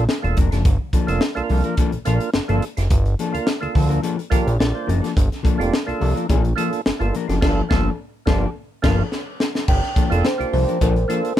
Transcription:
0.09 muted clean electric guitar stroke, snare
0.22 analog synth bass E1, tonewheel organ A#3 D4 F4 A4, muted clean electric guitar stroke, closed hi-hat
0.37 analog synth bass F1, clean electric guitar F3 A#3 D4 A#4, kick, closed hi-hat
0.51 analog synth bass F#1, clean electric guitar F3 A#3 D4 A4, tonewheel organ F4 G4, snare, closed hi-hat
0.65 analog synth bass G1, kick, closed hi-hat
0.93 clean electric guitar F3 A#3 D4 A4, kick, closed hi-hat
1.07 analog synth bass F1, tonewheel organ A#3 D4 F4 A4, closed hi-hat
1.21 muted clean electric guitar stroke, snare
1.35 analog synth bass C2, tonewheel organ A#3 D4 F4 A4, muted clean electric guitar stroke, closed hi-hat
1.44 tonewheel organ A#4
1.49 analog synth bass C2, clean electric guitar F3 A#3 D4 A4, open hi-hat
1.64 clean electric guitar F3 A#3 D4 A#4, closed hi-hat
1.77 clean electric guitar F3 A#3 D4 A4, kick, closed hi-hat
1.92 analog synth bass A#1, muted clean electric guitar stroke, closed hi-hat
2.05 analog synth bass A#1, clean electric guitar F3 A#3 D4 A4, tonewheel organ A#3 D4 F4 A#4, closed hi-hat
2.20 muted clean electric guitar stroke, closed hi-hat
2.34 analog synth bass G1, muted clean electric guitar stroke, snare
2.48 analog synth bass G1, clean electric guitar F3 A#3 D4 A4, tonewheel organ A#3 D4 F4 A4, closed hi-hat
2.62 muted clean electric guitar stroke, closed hi-hat
2.77 analog synth bass F#1, tonewheel organ F4 G4, muted clean electric guitar stroke, snare, closed hi-hat
2.90 analog synth bass G1, kick, closed hi-hat
3.06 closed hi-hat
3.19 clean electric guitar F3 A#3 D4 A4, closed hi-hat
3.33 analog synth bass D2, tonewheel organ A#3 D4 F4 A#4, closed hi-hat
3.47 muted clean electric guitar stroke, snare
3.61 analog synth bass D2, tonewheel organ A#3 D4 F4 A4, muted clean electric guitar stroke, closed hi-hat
3.75 analog synth bass D2, clean electric guitar F3 A#3 D4 A4, kick, open hi-hat
3.89 clean electric guitar F3 A#3 D4 A#4, closed hi-hat
4.03 clean electric guitar F3 A#3 D4 A4, closed hi-hat
4.19 muted clean electric guitar stroke, closed hi-hat
4.30 analog synth bass A#1, clean electric guitar F3 A#3 D4 A4, tonewheel organ A#3 D4 F4 G4 A#4, kick, closed hi-hat
4.47 analog synth bass A#1, muted clean electric guitar stroke, closed hi-hat
4.59 analog synth bass A#1, tonewheel organ D5, muted clean electric guitar stroke, snare
4.73 tonewheel organ A#3 D4 F4 C5, muted clean electric guitar stroke
4.87 analog synth bass F#1, clean electric guitar F3 A#3 D4 A#4, closed hi-hat
5.02 clean electric guitar F3 A#3 D4 A4, tonewheel organ F4 G4, snare, closed hi-hat
5.17 analog synth bass G1, kick, closed hi-hat
5.32 snare, closed hi-hat
5.43 clean electric guitar F3 A#3 D4 A4, kick, closed hi-hat
5.58 analog synth bass F1, tonewheel organ A#3 D4 F4 G4, closed hi-hat
5.72 muted clean electric guitar stroke, snare
5.86 analog synth bass C2, tonewheel organ A#3 D4 F4 A4, muted clean electric guitar stroke, closed hi-hat
6.00 analog synth bass C2, clean electric guitar F3 A#3 D4 A4, open hi-hat
6.15 clean electric guitar F3 A#3 D4 A#4, closed hi-hat
6.29 analog synth bass A#1, clean electric guitar F3 A#3 D4 A4, kick, closed hi-hat
6.45 muted clean electric guitar stroke, closed hi-hat
6.56 clean electric guitar F3 A#3 D4 A4, tonewheel organ A#3 D4 F4 A4, closed hi-hat
6.73 muted clean electric guitar stroke, closed hi-hat
6.86 analog synth bass G1, muted clean electric guitar stroke, snare
6.99 analog synth bass G1, tonewheel organ A#3 D4 F4 A4, muted clean electric guitar stroke, closed hi-hat
7.15 clean electric guitar F3 A#3 D4 A#4, closed hi-hat
7.28 analog synth bass F#1, clean electric guitar F3 A#3 D4 A4, tonewheel organ F4 G4, snare, closed hi-hat
7.41 analog synth bass G1, clean electric guitar F3 A#3 D4 A4, tonewheel organ A#3 D4 F4 A4, kick, snare, crash
7.69 analog synth bass G1, clean electric guitar F3 A#3 D4 A4, tonewheel organ A#3 D4 F4 A4, kick, snare
8.26 analog synth bass G1, clean electric guitar F3 A#3 D4 A4, tonewheel organ A#3 D4 F4, kick, snare
8.34 tonewheel organ G4
8.82 analog synth bass G1, clean electric guitar F3 A#3 D4 A4, tonewheel organ A#3 D4 F4 A#4, kick, snare, crash
9.12 snare
9.40 snare
9.55 snare
9.68 analog synth bass G1, kalimba G5, kick, crash
9.83 snare
9.96 clean electric guitar F3 A#3 D4 A4, kick, closed hi-hat
10.10 analog synth bass F1, tonewheel organ A#3 D4 F4 A4, closed hi-hat
10.25 kalimba C5, muted clean electric guitar stroke, snare
10.38 analog synth bass C2, tonewheel organ A#3 D4 F4 G4, muted clean electric guitar stroke, closed hi-hat
10.53 analog synth bass C2, clean electric guitar F3 A#3 D4 A4, kalimba C5, open hi-hat
10.68 clean electric guitar F3 A#3 D4 A#4, closed hi-hat
10.81 analog synth bass A#1, clean electric guitar F3 A#3 D4 A4, kalimba A#4, kick, closed hi-hat
10.95 muted clean electric guitar stroke, closed hi-hat
11.08 clean electric guitar F3 A#3 D4 A4, tonewheel organ A#3 D4 F4 A4, closed hi-hat
11.23 muted clean electric guitar stroke, closed hi-hat
11.36 muted clean electric guitar stroke

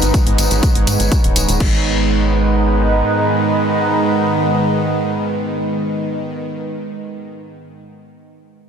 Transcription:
Already playing: synth drone G#2 D#3, ambient pad G#3 B3 D#4 B4 C#5
0.01 analog synth bass G#1, closed hi-hat, tambourine
0.14 kick, closed hi-hat, tambourine
0.27 analog synth bass G#1, closed hi-hat
0.38 analog synth bass G#1, open hi-hat, tambourine
0.51 analog synth bass G#1, closed hi-hat, tambourine
0.63 kick, closed hi-hat, tambourine
0.75 analog synth bass G#1, closed hi-hat
0.87 analog synth bass G#2, open hi-hat, tambourine
1.00 analog synth bass G#1, closed hi-hat, tambourine
1.12 kick, closed hi-hat, tambourine
1.24 analog synth bass D#1, closed hi-hat
1.36 analog synth bass D#1, open hi-hat, tambourine
1.49 analog synth bass D#1, closed hi-hat, tambourine
1.60 analog synth bass G#1, synth drone G#2 D#3, ambient pad G#3 B3 D#4 B4 D#5, kick, crash

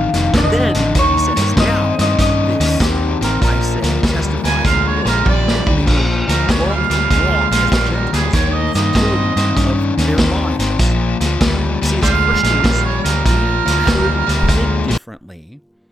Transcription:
Already playing: clean electric guitar F5
0.13 fingered electric bass F1, overdriven electric guitar F2 D#3, snare, closed hi-hat
0.34 fingered electric bass F1, overdriven electric guitar F2 D3, kick, snare, closed hi-hat
0.38 clean electric guitar D#5
0.74 fingered electric bass A1, overdriven electric guitar F2 D3, snare, closed hi-hat
0.95 fingered electric bass D#2, overdriven electric guitar D#3 A#3, kick, snare, closed hi-hat
0.99 clean electric guitar C#5
1.36 fingered electric bass G2, overdriven electric guitar D#3 A#3, snare, closed hi-hat
1.57 fingered electric bass G2, overdriven electric guitar D#3 C4, clean electric guitar D#5, kick, snare, closed hi-hat
1.99 fingered electric bass G2, overdriven electric guitar D#3 C4, clean electric guitar D#5, snare, closed hi-hat
2.18 fingered electric bass G2, overdriven electric guitar D#3 C#4, clean electric guitar D#5, kick, snare, closed hi-hat
2.60 fingered electric bass D#2, overdriven electric guitar D#3 C#4, snare, closed hi-hat
2.80 fingered electric bass D#2, overdriven electric guitar D#3 C4, clean electric guitar G4, kick, snare, closed hi-hat
3.21 fingered electric bass A1, overdriven electric guitar D#3 C4, clean electric guitar A#4, snare, closed hi-hat
3.41 fingered electric bass A#1, overdriven electric guitar A#2 F3, clean electric guitar A#4, kick, snare, closed hi-hat
3.82 fingered electric bass D2, overdriven electric guitar A#2 F3, snare, closed hi-hat
4.03 fingered electric bass D2, overdriven electric guitar A#2 G3, kick, snare, closed hi-hat
4.44 fingered electric bass D2, overdriven electric guitar A#2 G3, harmonica G#5, snare, closed hi-hat
4.64 fingered electric bass D2, overdriven electric guitar A#2 G#3, harmonica F5, kick, snare, closed hi-hat
4.87 harmonica C#5
5.05 fingered electric bass A#1, overdriven electric guitar A#2 G#3, harmonica A#4, snare, closed hi-hat
5.24 fingered electric bass A#1, overdriven electric guitar A#2 G3, harmonica D5, kick, high tom
5.48 snare
5.66 fingered electric bass D2, overdriven electric guitar A#2 G3, kick
5.86 fingered electric bass A#1, overdriven electric guitar A#2 F3, kick, snare, crash
6.28 fingered electric bass D2, overdriven electric guitar A#2 F3, harmonica A#4, snare, closed hi-hat
6.48 fingered electric bass D2, overdriven electric guitar A#2 G3, harmonica C#5, kick, snare, closed hi-hat
6.71 harmonica F5
6.90 fingered electric bass D2, overdriven electric guitar A#2 G3, snare, closed hi-hat
7.10 fingered electric bass D2, overdriven electric guitar A#2 G#3, kick, snare, closed hi-hat
7.51 fingered electric bass A#1, overdriven electric guitar A#2 G#3, snare, closed hi-hat
7.72 fingered electric bass A#1, overdriven electric guitar A#2 G3, kick, snare, closed hi-hat
7.92 harmonica A#4
8.13 fingered electric bass D2, overdriven electric guitar A#2 G3, harmonica G#4, snare, closed hi-hat
8.33 fingered electric bass D#2, overdriven electric guitar D#3 A#3, harmonica C#5, kick, snare, closed hi-hat
8.55 harmonica D#5
8.75 fingered electric bass G2, overdriven electric guitar D#3 A#3, harmonica D#5, snare, closed hi-hat
8.95 fingered electric bass G2, overdriven electric guitar D#3 C4, kick, snare, closed hi-hat
9.36 fingered electric bass G2, overdriven electric guitar D#3 C4, snare, closed hi-hat
9.56 fingered electric bass G2, overdriven electric guitar D#3 C#4, kick, snare, closed hi-hat
9.97 fingered electric bass D#2, overdriven electric guitar D#3 C#4, snare, closed hi-hat
10.18 fingered electric bass D#2, overdriven electric guitar D#3 C4, kick, snare, closed hi-hat
10.59 fingered electric bass G#1, overdriven electric guitar D#3 C4, snare, closed hi-hat
10.79 fingered electric bass A#1, overdriven electric guitar A#2 F3, kick, snare, closed hi-hat
11.20 fingered electric bass D2, overdriven electric guitar A#2 F3, snare, closed hi-hat
11.40 fingered electric bass D2, overdriven electric guitar A#2 G3, kick, snare, closed hi-hat
11.82 fingered electric bass D2, overdriven electric guitar A#2 G3, snare, closed hi-hat
12.01 fingered electric bass D2, overdriven electric guitar A#2 G#3, harmonica C5 D5 F5, kick, snare, closed hi-hat
12.43 fingered electric bass A#1, overdriven electric guitar A#2 G#3, snare, closed hi-hat
12.63 fingered electric bass A#1, overdriven electric guitar A#2 G3, kick, snare, closed hi-hat
12.85 harmonica C#5
13.05 fingered electric bass D2, overdriven electric guitar A#2 G3, harmonica A#4, snare, closed hi-hat
13.25 fingered electric bass A#1, overdriven electric guitar A#2 F3, harmonica A#4, kick, snare, closed hi-hat
13.66 fingered electric bass D2, overdriven electric guitar A#2 F3, snare, closed hi-hat
13.85 fingered electric bass D2, overdriven electric guitar A#2 G3, kick, snare, closed hi-hat
14.26 fingered electric bass D2, overdriven electric guitar A#2 G3, snare, closed hi-hat
14.47 fingered electric bass D2, overdriven electric guitar A#2 G#3, kick, snare, closed hi-hat
14.88 fingered electric bass A#1, overdriven electric guitar A#2 G#3, snare, closed hi-hat

